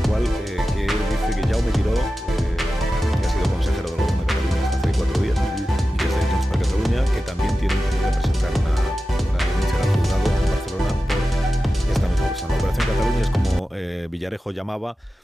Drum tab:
HH |x---x---x---x---x---x---x---ox--|x---x---x---x---x---x---x---ox--|x---x---x---x---x---x---x---ox--|x---x---x---x---x---x---x---ox--|
CP |----------------x---------------|----------------x---------------|----------------x---------------|----------------x---------------|
BD |o-----------o-------------o-----|o-----------o-------------o-----|o-----------o-------------o-----|o-----------o-------------o-----|

HH |x---x---x---x---x---x---x---ox--|x---x---x---x---x---x---x---ox--|x---x---x---x---x---x---x---ox--|x---x---x---x---x---x---x---ox--|
CP |----------------x---------------|----------------x---------------|----------------x---------------|----------------x---------------|
BD |o-----------o-------------o-----|o-----------o-------------o-o---|o-----------o-------------o-----|o-----------o-------------o-----|